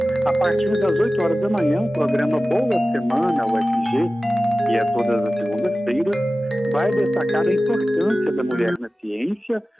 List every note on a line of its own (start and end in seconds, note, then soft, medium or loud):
0.00 1.53 F2 medium
0.00 0.29 G#3 soft
0.00 0.09 C5 medium
0.06 0.67 C3 soft
0.06 0.16 C5 medium
0.16 0.22 C5 medium
0.22 0.29 C5 medium
0.29 0.35 C5 medium
0.35 0.40 C5 medium
0.44 1.05 G#3 soft
0.44 0.52 G#4 medium
0.52 0.59 G#4 medium
0.59 0.67 G#4 medium
0.67 0.75 G#4 medium
0.75 0.82 G#4 medium
0.82 1.42 C3 soft
0.82 0.89 G#4 medium
0.89 0.96 G#4 medium
0.96 1.04 G#4 medium
1.04 1.12 G#4 medium
1.12 1.17 G#4 medium
1.20 1.58 G#3 soft
1.20 1.56 C5 medium
1.58 3.80 C3 medium
1.58 1.94 D5 medium
1.95 2.55 A#3 soft
1.95 2.01 D#5 medium
2.01 2.09 D#5 medium
2.09 2.16 D#5 medium
2.16 2.24 D#5 medium
2.24 2.31 D#5 medium
2.31 2.94 A#4 soft
2.31 2.38 D#5 medium
2.38 2.44 D#5 medium
2.44 2.51 D#5 medium
2.51 2.59 D#5 medium
2.59 2.67 D#5 medium
2.72 3.32 A#3 soft
2.72 3.07 F5 medium
3.10 3.70 A#4 soft
3.10 3.17 G5 medium
3.17 3.23 G5 medium
3.23 3.29 G5 medium
3.29 3.36 G5 medium
3.36 3.43 G5 medium
3.43 3.49 G5 medium
3.47 3.84 A#3 soft
3.47 3.55 G5 medium
3.55 3.61 G5 medium
3.61 3.67 G5 medium
3.67 3.73 G5 medium
3.73 3.82 G5 medium
3.86 6.09 A#2 medium
3.86 4.21 G#5 medium
4.23 4.82 G#3 soft
4.23 4.30 F5 medium
4.30 4.37 F5 medium
4.37 4.44 F5 medium
4.44 4.52 F5 medium
4.52 4.59 F5 medium
4.59 5.20 G#4 soft
4.59 4.66 F5 medium
4.66 4.74 F5 medium
4.74 4.81 F5 medium
4.81 4.88 F5 medium
4.88 4.95 F5 medium
4.99 5.59 G#3 medium
4.99 5.05 D5 medium
5.05 5.12 D5 medium
5.12 5.19 D5 medium
5.19 5.26 D5 medium
5.26 5.33 D5 medium
5.33 5.97 G#4 soft
5.33 5.40 D5 medium
5.40 5.46 D5 medium
5.46 5.53 D5 medium
5.53 5.58 D5 medium
5.58 5.65 D5 medium
5.65 5.71 D5 medium
5.75 6.13 G#3 soft
6.13 8.47 C3 medium
6.13 6.50 C5 medium
6.51 7.13 G#3 soft
6.51 6.58 A#4 medium
6.58 6.65 A#4 medium
6.65 6.71 A#4 medium
6.71 6.79 A#4 medium
6.79 6.86 A#4 medium
6.86 7.52 C4 soft
6.86 6.93 A#4 medium
6.93 7.00 A#4 medium
7.00 7.06 A#4 medium
7.06 7.13 A#4 medium
7.13 7.21 A#4 medium
7.21 7.26 A#4 medium
7.29 7.93 G#3 soft
7.29 7.37 G#4 medium
7.37 7.44 G#4 medium
7.44 7.51 G#4 medium
7.51 7.58 G#4 medium
7.58 7.66 G#4 medium
7.66 8.33 C4 soft
7.66 7.74 G#4 medium
7.74 7.80 G#4 medium
7.80 7.88 G#4 medium
7.88 7.94 G#4 medium
7.94 8.01 G#4 medium
8.01 8.06 G#4 medium
8.10 8.50 G#3 soft
8.10 8.49 F#4 medium
8.51 8.76 F3 soft
8.51 8.59 F4 medium
8.59 8.68 F4 soft
8.68 8.76 F4 medium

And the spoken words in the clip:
a partir das 8 horas da manhã, o programa Boa Semana UFG, que é todas as segundas-feiras, vai destacar a importância da mulher na ciência